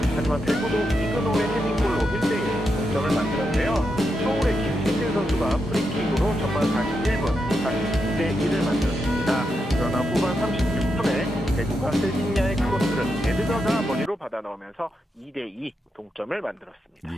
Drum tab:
CC |----------------|----------------|----------------|----------------|
HH |o---o---o---o---|o---o---o---o---|o---o---o---o---|o---o---o---o---|
SD |----o-------o---|----o-------o---|----o-------o---|----o-------o---|
BD |o-o-----o-------|o-o-----o-------|o-o-----o-------|o-o-----o-------|

CC |----------------|x---------------|----------------|----------------|
HH |o---o---o-------|--o-o-o-o-o-o-o-|o-o-o-o-o-o-o-o-|o-o-o-o-o-o-o-o-|
SD |----o--o---ooooo|----o-------o---|----o-------o---|----o--o----o---|
BD |o-o-----o-------|o-o-----o-------|o-o-----o-------|o-o-----o-------|